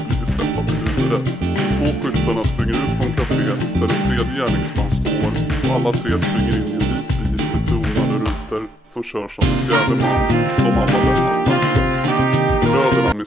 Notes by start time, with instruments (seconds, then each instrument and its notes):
0.10 clean electric guitar C3, muted fingered electric bass stroke, kick, closed hi-hat, shekere
0.26 fingered electric bass C2, kick, snare, closed hi-hat, shekere
0.38 clean electric guitar D3 D#3 A3 D4, tonewheel organ A3 D4 D#4, shekere
0.43 clean electric guitar G4, closed hi-hat
0.55 fingered electric bass A1, shekere
0.67 clean electric guitar D#3, tonewheel organ A3 D4 D#4, shekere
0.72 snare, closed hi-hat
0.84 kick, snare, closed hi-hat, shekere
0.97 fingered electric bass C3, clean electric guitar D#3 A3 D4 G4, open hi-hat, shekere
1.14 closed hi-hat, shekere
1.26 clean electric guitar F3, tonewheel organ D4 D#4, closed hi-hat, shekere
1.41 fingered electric bass F2, tonewheel organ A3 D4 D#4, clean electric guitar A3 D4 G4, closed hi-hat, shekere
1.56 clean electric guitar G3 A3 D4 G4, snare, closed hi-hat, shekere
1.70 fingered electric bass C2, tonewheel organ A3 D4 F4, snare, shekere
1.85 clean electric guitar F3, closed hi-hat, shekere
2.02 snare, closed hi-hat, shekere
2.14 fingered electric bass C2, clean electric guitar D#3 A3 D4 G4, closed hi-hat, shekere
2.30 closed hi-hat, shekere
2.44 clean electric guitar C3, muted fingered electric bass stroke, kick, closed hi-hat, shekere
2.59 fingered electric bass C2, kick, shekere
2.73 clean electric guitar D3 D#3 A3 D4 G4, snare, closed hi-hat, shekere
2.87 fingered electric bass A1, shekere
3.01 clean electric guitar D#3, closed hi-hat, shekere
3.16 kick, snare, closed hi-hat, shekere
3.29 fingered electric bass C3, clean electric guitar D#3 A3 D4, tonewheel organ A3 D4 D#4 D#5, open hi-hat, shekere
3.46 tonewheel organ F5, snare, shekere
3.58 clean electric guitar F3, tonewheel organ G5, closed hi-hat, shekere
3.75 fingered electric bass F2, clean electric guitar A3 G4, shekere
3.88 clean electric guitar D#3 G3 A3 D4 G4, snare, closed hi-hat, shekere
4.04 fingered electric bass C2, snare, shekere
4.17 clean electric guitar F3, tonewheel organ A5, closed hi-hat, shekere
4.35 shekere
4.46 fingered electric bass C2, clean electric guitar D#3 A3 D4 G4, closed hi-hat, shekere
4.62 snare, shekere
4.76 clean electric guitar C3, muted fingered electric bass stroke, kick, closed hi-hat, shekere
4.91 fingered electric bass C2, kick, closed hi-hat, shekere
5.05 clean electric guitar D3 D#3 A3 D4 G4, tonewheel organ A3 D4 D#4, closed hi-hat, shekere
5.20 fingered electric bass A1, snare, shekere
5.34 clean electric guitar D#3, tonewheel organ A3 D4 D#4, closed hi-hat, shekere
5.50 kick, snare, closed hi-hat, shekere
5.63 fingered electric bass C3, clean electric guitar D#3 A3 G4, open hi-hat, shekere
5.79 closed hi-hat, shekere
5.91 clean electric guitar F3, tonewheel organ D4 D#4, closed hi-hat, shekere
6.06 fingered electric bass F2, tonewheel organ A3 D4 D#4, snare, closed hi-hat, shekere
6.22 clean electric guitar D#3 G3 D4 G4, muted clean electric guitar stroke, snare, closed hi-hat, shekere
6.36 fingered electric bass C2, tonewheel organ A3 D4 F4, clean electric guitar A3 D4 G4, shekere
6.52 clean electric guitar F3, closed hi-hat, shekere
6.67 closed hi-hat, shekere
6.80 fingered electric bass C2, clean electric guitar D#3 A3 D4 G4, closed hi-hat, shekere
6.96 closed hi-hat, shekere
7.09 clean electric guitar C3, muted fingered electric bass stroke, kick, closed hi-hat, shekere
7.25 fingered electric bass C2, kick, shekere
7.38 clean electric guitar D3 D#3 A3 G4, muted clean electric guitar stroke, snare, closed hi-hat, shekere
7.53 fingered electric bass A1, kick, shekere
7.67 clean electric guitar D#3, kick, closed hi-hat, shekere
7.82 kick, snare, closed hi-hat, shekere
7.95 fingered electric bass C3, clean electric guitar D#3 A3 D4 G4, tonewheel organ A3 D4 D#4, open hi-hat, shekere
8.10 shekere
8.26 kick, clap
9.41 fingered electric bass C3, clean electric guitar C3 D#3 A#3 D4 F4, kick, snare, closed hi-hat, crash, shekere
9.59 snare
9.70 clean electric guitar D3 D#3 A#3 D4 F4, horn section A#4, snare, closed hi-hat, shekere
9.74 trumpet F4
9.88 fingered electric bass C3
9.99 tonewheel organ A#3 D4 D#4 F4, horn section G4, muted clean electric guitar stroke, snare, closed hi-hat, shekere
10.05 trumpet D#4
10.16 kick
10.29 fingered electric bass A#2, clean electric guitar D#3 A#3 D4 F4, horn section F4, closed hi-hat, shekere
10.34 trumpet C4
10.46 snare
10.58 fingered electric bass C3, clean electric guitar G3, closed hi-hat, shekere
10.74 kick
10.86 clean electric guitar D#3 G3 A#3 D4 F4, tonewheel organ A#3 D4 D#4 F4, snare, closed hi-hat, shekere
10.92 trumpet D#4, horn section G4
11.03 fingered electric bass C3, kick, snare
11.15 clean electric guitar F3, closed hi-hat, shekere
11.30 tonewheel organ A#3 D4 D#4 F4, closed hi-hat
11.45 fingered electric bass C3, clean electric guitar D3 D#3 D4 F4, snare, closed hi-hat, shekere
11.49 trumpet C4, horn section F4
11.62 muted fingered electric bass stroke, snare, closed hi-hat
11.74 fingered electric bass C3, clean electric guitar C3, kick, closed hi-hat, shekere
11.91 snare
12.04 clean electric guitar D3 D#3 A#3 D4 F4, horn section G4, closed hi-hat, shekere
12.08 trumpet D#4
12.19 fingered electric bass C3, closed hi-hat
12.32 clean electric guitar D#3, tonewheel organ A#3 D4 D#4 G4, closed hi-hat, shekere
12.49 kick
12.61 fingered electric bass A#2, clean electric guitar D#3 A#3 D4 F4, horn section A#4, closed hi-hat, shekere
12.67 trumpet F4
12.80 snare, closed hi-hat
12.91 fingered electric bass C3, clean electric guitar F3, closed hi-hat, shekere
13.08 kick, snare, closed hi-hat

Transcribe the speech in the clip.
blivit träffad i huvudet. De två skyttarna springer ut från kaféet där en tredje gärningsman står och alla tre springer in i en vit bil med tonade rutor som körs av en fjärde man och de alla lämnar platsen. Bröderna med